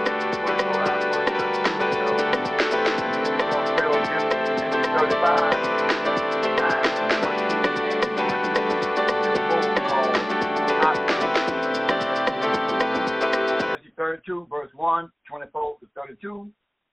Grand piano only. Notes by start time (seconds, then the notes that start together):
Already playing: A3 D4 F#4 G4 B4
0.05 A3 D4 F#4 G4 A4
0.47 A3 D4 F#4 G4 B4
0.85 A3 D4 F#4 G4 B4
1.26 A3 D4 F#4 G4 A#4
1.35 B4
1.79 A3 D4 F#4 G4 B4
2.18 A3 D4 F#4 G4 A4
2.59 A3 D4 F#4 G4 A4
2.71 A3 B3 E4 G4 B4
2.78 C4
3.39 A3 C4 E4 G4 D5
3.92 A3 C4 E4 G4 A4
4.30 A3 C4 E4 G4 C5
4.71 A3 C4 E4 G4 C5
5.10 A3 C4 E4 G4 D5
5.51 A3 C4 E4 G4 B4
6.04 A3 C4 E4 G4 D5
6.43 A3 C4 E4 G4 C5
6.70 G4 E5
6.85 B4 G5
6.97 C5 A5
7.11 G4 E5
7.22 A3 D4 F#4 G4 B4
7.64 A3 D4 F#4 G4 D5
8.17 A3 D4 F#4 G4 B4
8.55 A3 D4 F#4 G4 B4
8.96 A3 D4 F#4 G4 D5
9.35 A3 D4 F#4 G4 A4
9.76 A3 D4 F#4 G4 C#5
9.84 D5
10.29 A3 D4 F#4 G4 A4
10.68 A3 D4 F#4 G4 B4
11.09 A3 D4 F#4 G4 D5
11.21 A3 C4 E4 G4 B4
11.88 A3 C4 E4 G4 D5
12.41 A3 C4 E4 G4 A4
12.80 A3 C4 E4 G4 B4
13.21 A3 C4 E4 G4 B4
13.59 A3 C4 E4 G4 B4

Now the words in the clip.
24 down to verse 32, L. And then we're going to spell Genesis, Genesis 35, 9 through 13 and 22, and get a roll call for how many that you just produced. Genesis 32, verse 1, 24 to 32,